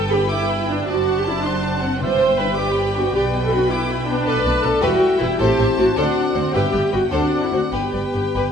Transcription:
0.00 0.85 G1 medium
0.00 0.85 G2 soft
0.00 0.84 B4 soft
0.00 0.12 G5 soft
0.00 0.85 G5 medium
0.11 0.19 B3 medium
0.11 0.19 D4 medium
0.11 0.31 G4 medium
0.11 0.31 B5 soft
0.30 0.68 E4 medium
0.30 0.91 E5 medium
0.30 0.51 D6 soft
0.50 0.70 B5 soft
0.70 0.77 B3 medium
0.70 0.77 D4 medium
0.70 0.89 D4 medium
0.70 0.89 G5 soft
0.88 2.02 F#1 medium
0.88 2.02 F#2 soft
0.88 1.17 F#4 medium
0.88 2.01 C5 soft
0.88 1.06 D5 soft
0.88 1.48 D5 soft
0.88 2.02 A5 medium
1.07 1.26 F#5 soft
1.19 1.27 G4 medium
1.26 1.32 C4 soft
1.26 1.32 D4 medium
1.26 1.46 E4 medium
1.26 1.45 A5 soft
1.44 1.83 D4 medium
1.44 2.02 F#5 medium
1.44 1.64 C6 soft
1.64 1.83 A5 soft
1.82 2.01 C4 medium
1.82 1.89 C4 medium
1.82 1.90 D4 soft
1.82 2.02 F#5 soft
2.01 3.15 G1 medium
2.01 2.55 G2 medium
2.01 3.15 G2 medium
2.01 4.23 B4 soft
2.01 2.39 C5 medium
2.01 2.20 D5 soft
2.01 2.61 E5 medium
2.01 4.23 G5 medium
2.22 2.40 G5 soft
2.39 2.46 B3 medium
2.39 2.46 D4 soft
2.39 2.59 B4 medium
2.39 2.58 B5 soft
2.58 2.95 G4 medium
2.58 3.15 D5 medium
2.58 2.78 D6 soft
2.77 2.96 B5 soft
2.95 3.02 B3 soft
2.95 3.02 D4 soft
2.95 3.15 F#4 medium
2.95 3.15 G5 soft
3.15 4.25 B1 medium
3.15 4.25 B2 medium
3.15 3.23 G4 medium
3.15 4.24 B4 medium
3.15 3.33 D5 soft
3.35 3.53 G5 soft
3.44 3.53 A4 medium
3.51 3.58 B3 medium
3.51 3.58 D4 medium
3.51 3.71 F#4 medium
3.51 3.71 B5 soft
3.71 4.08 E4 medium
3.71 3.90 D6 medium
3.91 4.09 B5 soft
4.07 4.14 B3 medium
4.07 4.26 D4 medium
4.07 4.14 D4 medium
4.07 4.27 G5 medium
4.26 4.34 B1 medium
4.26 4.34 B2 medium
4.26 4.79 A3 medium
4.26 4.79 D4 medium
4.26 4.44 A4 medium
4.26 4.63 B4 medium
4.26 4.45 B4 medium
4.26 4.81 D5 medium
4.26 4.79 A5 medium
4.45 4.52 B1 soft
4.45 4.53 B2 soft
4.45 4.53 B4 soft
4.45 4.53 D5 soft
4.64 4.71 B1 soft
4.64 4.71 B2 soft
4.64 4.82 A4 medium
4.64 4.72 B4 medium
4.82 4.90 E1 medium
4.82 4.90 E2 medium
4.82 5.39 G3 medium
4.82 5.97 E4 medium
4.82 5.20 F#4 medium
4.82 5.00 G4 medium
4.82 5.00 B4 medium
4.82 5.38 E5 medium
4.82 5.40 G5 medium
5.20 5.28 E1 medium
5.20 5.28 E2 soft
5.20 5.39 E4 medium
5.20 5.27 B4 medium
5.39 5.47 A1 medium
5.39 5.47 A2 medium
5.39 6.54 C4 medium
5.39 5.77 G4 medium
5.39 5.57 A4 medium
5.39 5.57 C5 medium
5.39 5.95 C5 medium
5.39 5.97 A5 medium
5.59 5.66 A1 medium
5.59 5.67 A2 medium
5.59 5.66 C5 soft
5.59 5.66 E5 soft
5.78 5.86 A1 soft
5.78 5.85 A2 soft
5.78 5.86 F#4 medium
5.78 5.86 C5 soft
5.96 6.04 D2 medium
5.96 6.34 D4 medium
5.96 6.53 F#4 medium
5.96 6.14 A4 medium
5.96 6.14 C5 medium
5.96 6.53 D5 medium
5.96 6.55 F#5 medium
6.35 6.43 D2 soft
6.35 6.43 D2 medium
6.35 6.54 C4 medium
6.35 6.43 C5 medium
6.53 6.62 G1 medium
6.53 6.61 G2 medium
6.53 7.07 B3 medium
6.53 7.07 G4 medium
6.53 6.71 G4 medium
6.53 6.93 G4 medium
6.53 6.72 B4 medium
6.53 6.91 E5 medium
6.53 7.12 G5 medium
6.73 6.81 G1 soft
6.73 6.81 G2 soft
6.73 6.81 B4 soft
6.73 6.81 D5 soft
6.92 7.01 G1 soft
6.92 7.00 G2 soft
6.92 7.01 F#4 medium
6.92 7.00 B4 soft
7.11 7.19 D2 medium
7.11 7.20 D2 medium
7.11 7.73 C4 medium
7.11 7.41 D4 medium
7.11 7.72 F#4 soft
7.11 7.30 A4 medium
7.11 7.30 C5 medium
7.11 7.69 D5 medium
7.11 7.73 F#5 soft
7.44 7.53 E4 medium
7.52 7.60 D2 soft
7.52 7.60 F#4 medium
7.52 7.60 C5 soft
7.72 7.81 G1 medium
7.72 7.81 G2 medium
7.72 8.52 B3 soft
7.72 8.52 G4 soft
7.72 7.92 G4 soft
7.72 8.52 G4 medium
7.72 7.92 B4 soft
7.72 8.52 B4 soft
7.72 8.52 G5 soft
7.93 8.01 G1 soft
7.93 8.01 G2 soft
7.93 8.01 B4 soft
7.93 8.02 D5 soft
8.13 8.23 G1 soft
8.13 8.22 G2 soft
8.13 8.21 B4 soft
8.34 8.43 G1 soft
8.34 8.43 G2 soft
8.34 8.52 G4 soft
8.34 8.52 B4 soft
8.34 8.40 B5 soft

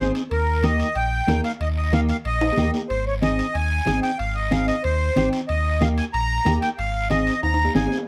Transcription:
0.00 0.12 G#1 medium
0.00 0.21 C4 medium
0.00 0.21 D#4 soft
0.00 0.22 G#4 medium
0.00 0.12 C5 medium
0.15 high timbale medium
0.15 short guiro medium
0.31 0.83 D#2 loud
0.31 0.65 A#4 medium
0.31 high timbale medium
0.31 long guiro medium
0.63 0.86 A#3 medium
0.63 0.86 D#4 medium
0.63 0.86 G4 medium
0.63 0.97 D#5 medium
0.63 high conga medium
0.63 high timbale medium
0.63 short guiro medium
0.80 high timbale medium
0.80 short guiro medium
0.95 1.22 A#1 medium
0.95 1.41 G5 medium
0.95 high timbale medium
0.95 long guiro medium
1.27 1.41 D#2 medium
1.27 1.51 A#3 medium
1.27 1.51 D#4 medium
1.27 1.51 A#4 medium
1.27 high conga medium
1.27 high timbale medium
1.27 low timbale medium
1.27 short guiro medium
1.44 1.52 F5 medium
1.44 high timbale medium
1.44 short guiro medium
1.60 2.12 D#2 loud
1.60 1.68 D#5 medium
1.60 high timbale medium
1.60 long guiro medium
1.78 1.92 D#5 medium
1.93 2.15 A#3 medium
1.93 2.16 D#4 medium
1.93 2.16 G4 medium
1.93 2.00 F5 medium
1.93 high conga medium
1.93 high timbale medium
1.93 short guiro medium
2.09 2.17 F5 medium
2.09 high timbale medium
2.09 short guiro medium
2.25 2.51 A#1 loud
2.25 2.71 D#5 loud
2.25 high timbale medium
2.25 long guiro medium
2.41 high timbale medium
2.53 low timbale medium
2.57 2.71 D#2 medium
2.57 2.80 A#3 medium
2.57 2.80 D#4 medium
2.57 2.81 G4 medium
2.57 high conga medium
2.57 short guiro medium
2.63 low timbale medium
2.74 low timbale medium
2.74 short guiro medium
2.90 3.42 G#1 medium
2.90 3.05 C5 medium
2.90 high timbale medium
2.90 long guiro medium
3.07 3.14 C#5 medium
3.22 3.45 C4 medium
3.22 3.45 D#4 medium
3.22 3.45 G#4 medium
3.22 3.56 D#5 medium
3.22 high conga medium
3.22 high timbale medium
3.22 short guiro medium
3.39 high timbale medium
3.39 short guiro medium
3.55 3.81 D#2 medium
3.55 4.00 G#5 loud
3.55 high timbale medium
3.55 long guiro medium
3.86 4.00 G#1 medium
3.86 4.09 C4 medium
3.86 4.10 D#4 medium
3.86 4.10 G#4 medium
3.86 high conga medium
3.86 high timbale medium
3.86 low timbale medium
3.86 short guiro medium
4.03 4.18 G5 medium
4.03 high timbale medium
4.03 short guiro medium
4.19 4.71 G#1 loud
4.19 4.36 F5 medium
4.19 high timbale medium
4.19 long guiro medium
4.35 4.52 D#5 medium
4.51 4.74 C4 medium
4.51 4.74 D#4 medium
4.51 4.75 G#4 medium
4.51 4.67 F5 medium
4.51 high conga medium
4.51 high timbale medium
4.51 short guiro medium
4.68 4.83 D#5 medium
4.68 high timbale medium
4.68 short guiro medium
4.84 5.10 D#2 loud
4.84 5.29 C5 medium
4.84 high timbale medium
4.84 long guiro medium
5.16 5.30 G#1 medium
5.16 5.39 C4 medium
5.16 5.39 D#4 medium
5.16 5.39 G4 medium
5.16 high conga medium
5.16 high timbale medium
5.16 short guiro medium
5.33 high timbale medium
5.33 short guiro medium
5.48 6.01 D#2 loud
5.48 5.82 D#5 medium
5.48 high timbale medium
5.48 long guiro medium
5.81 6.04 A#3 medium
5.81 6.04 D#4 medium
5.81 6.04 G4 medium
5.81 5.88 F5 medium
5.81 high conga medium
5.81 high timbale medium
5.81 short guiro medium
5.98 6.05 G#5 medium
5.98 high timbale medium
5.98 short guiro medium
6.13 6.40 A#1 loud
6.13 6.59 A#5 loud
6.13 high timbale medium
6.13 long guiro medium
6.45 6.59 D#2 loud
6.45 6.68 A#3 medium
6.45 6.69 D#4 medium
6.45 6.69 G4 medium
6.45 high conga medium
6.45 high timbale medium
6.45 low timbale medium
6.45 short guiro medium
6.62 6.69 G5 medium
6.62 high timbale medium
6.62 short guiro medium
6.78 7.30 G#1 medium
6.78 7.08 F5 medium
6.78 high timbale medium
6.78 long guiro medium
7.10 7.33 C4 medium
7.10 7.33 D#4 medium
7.10 7.33 G#4 medium
7.10 7.40 D#5 medium
7.10 high conga medium
7.10 high timbale medium
7.10 short guiro medium
7.27 high timbale medium
7.27 short guiro medium
7.43 7.69 D#2 loud
7.43 7.73 A#5 loud
7.43 high timbale medium
7.43 long guiro medium
7.54 high timbale medium
7.65 low timbale medium
7.75 7.88 G#1 loud
7.75 7.98 C4 medium
7.75 7.98 D#4 medium
7.75 7.98 G#4 medium
7.75 7.98 G#5 medium
7.75 high conga medium
7.75 low timbale medium
7.75 short guiro medium
7.87 low timbale medium
7.92 short guiro medium
7.97 low timbale medium

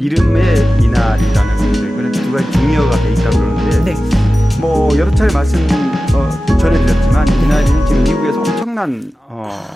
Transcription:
0.16 1.71 G#1 medium
0.16 1.53 G#3 medium
0.16 1.53 B3 medium
0.16 1.53 D#4 medium
0.16 1.54 G#4 medium
0.16 2.74 C#5 loud
0.16 kick loud
0.16 closed hi-hat medium
0.16 shaker soft
0.41 snare soft
0.56 snare soft
0.56 closed hi-hat medium
0.56 shaker medium
0.79 kick medium
0.79 shaker soft
0.95 snare loud
0.95 closed hi-hat medium
0.95 shaker soft
1.18 snare soft
1.18 triangle medium
1.35 2.61 B4 medium
1.35 kick medium
1.35 closed hi-hat medium
1.35 shaker medium
1.58 1.77 G#3 medium
1.58 1.77 B3 medium
1.58 1.78 D#4 medium
1.58 1.78 G#4 medium
1.58 snare soft
1.58 shaker soft
1.74 closed hi-hat medium
1.74 shaker soft
2.13 snare soft
2.13 closed hi-hat medium
2.13 shaker medium
2.38 snare soft
2.38 shaker soft
2.53 4.08 A#1 medium
2.53 5.38 A#4 medium
2.53 snare medium
2.53 closed hi-hat medium
2.53 shaker soft
2.77 snare soft
2.92 snare medium
2.92 closed hi-hat medium
2.92 shaker medium
3.16 snare soft
3.16 shaker soft
3.32 4.68 G#3 medium
3.32 4.69 B3 medium
3.32 4.69 D#4 medium
3.32 5.71 G#4 medium
3.32 4.70 G#4 medium
3.32 kick loud
3.32 closed hi-hat medium
3.32 shaker soft
3.56 snare soft
3.71 kick medium
3.71 closed hi-hat medium
3.71 shaker medium
3.95 shaker soft
4.11 4.47 G#1 medium
4.11 snare loud
4.11 closed hi-hat medium
4.11 shaker soft
4.34 triangle medium
4.50 5.66 C#2 medium
4.50 closed hi-hat medium
4.50 shaker medium
4.74 4.93 G#3 medium
4.74 4.93 B3 medium
4.74 4.93 D#4 medium
4.74 4.94 G#4 medium
4.74 shaker soft
4.90 closed hi-hat medium
4.90 shaker soft
5.13 kick medium
5.29 closed hi-hat medium
5.29 shaker medium
5.54 snare soft
5.54 shaker soft
5.69 8.47 G#4 medium
5.69 snare loud
5.69 closed hi-hat medium
5.69 shaker soft
5.93 snare soft
6.08 6.29 D#2 medium
6.08 kick medium
6.08 closed hi-hat medium
6.08 shaker medium
6.31 shaker soft
6.48 8.03 E1 medium
6.48 7.84 G#3 medium
6.48 7.85 B3 medium
6.48 7.85 E4 medium
6.48 7.86 F#4 medium
6.48 6.66 C#5 loud
6.48 kick loud
6.48 closed hi-hat medium
6.48 shaker soft
6.59 7.68 B4 medium
6.66 7.62 C#5 loud
6.72 snare soft
6.88 snare soft
6.88 closed hi-hat medium
6.88 shaker medium
7.10 kick medium
7.10 shaker soft
7.27 snare loud
7.27 closed hi-hat medium
7.27 shaker soft
7.51 snare medium
7.51 triangle medium
7.63 8.63 C#5 medium
7.63 kick medium
7.63 closed hi-hat medium
7.63 shaker medium
7.69 7.79 B4 medium
7.89 8.09 G#3 medium
7.89 8.09 B3 medium
7.89 8.09 E4 medium
7.89 8.09 F#4 medium
7.89 snare soft
7.89 shaker soft
8.06 8.63 A#4 medium
8.06 closed hi-hat medium
8.06 shaker soft
8.45 8.63 G#4 medium
8.45 snare soft
8.45 closed hi-hat medium
8.45 shaker medium

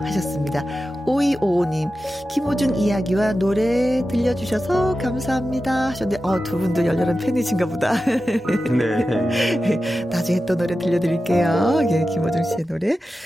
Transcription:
0.00 2.42 D#2 soft
0.00 0.38 F#5 soft
0.00 0.15 G#5 medium
0.25 0.61 C#5 soft
0.48 0.84 G#5 soft
0.71 1.07 F#5 soft
0.94 1.16 G#5 soft
1.17 1.52 F#5 soft
1.38 1.73 G#5 soft
1.60 1.95 F#5 soft
1.82 2.17 G#5 soft
2.04 2.38 C#5 soft
2.25 2.46 G#5 soft
2.46 4.70 B1 soft
2.46 2.88 D5 soft
2.71 3.13 C#5 soft
2.97 3.39 D5 soft
3.23 3.49 C#5 soft
3.50 3.90 D5 soft
3.74 4.14 C#5 soft
3.99 4.39 F#2 soft
4.23 4.63 C#5 soft
4.48 4.74 D5 soft
4.73 6.92 C#2 soft
4.73 5.14 E5 soft
4.99 5.39 B4 soft
5.24 5.64 E5 soft
5.50 5.75 D#5 soft
5.76 6.15 E5 soft
6.02 6.40 B4 soft
6.27 6.65 G#2 soft
6.27 6.94 D#6 soft
6.27 6.95 E6 soft
6.33 6.97 B6 soft
6.51 6.88 B4 soft
6.75 6.97 E5 soft
6.98 9.10 G#2 soft
6.98 7.35 F#5 medium
7.22 7.60 B4 soft
7.46 7.84 F#5 soft
7.70 7.94 F5 soft
7.94 8.33 F#5 soft
8.19 8.57 B4 soft
8.45 8.82 D#3 soft
8.45 9.11 D#6 soft
8.45 9.12 F#6 soft
8.51 9.14 B6 soft
8.69 9.05 B4 soft
8.91 9.14 F#5 soft
9.14 11.25 A#2 medium
9.14 9.52 D#5 medium
9.38 9.76 C#5 soft
9.62 9.99 D#5 soft
9.86 10.09 C#5 soft
10.10 10.47 D#5 soft
10.34 10.72 C#5 soft
10.58 10.96 F3 soft
10.83 11.20 C#5 soft
11.07 11.30 D#5 soft
11.30 12.58 G2 medium
11.30 11.68 F5 medium
11.54 11.93 A#4 soft
11.77 12.17 F5 soft
12.02 12.26 E5 soft
12.27 12.58 F5 soft
12.51 12.58 A#4 soft

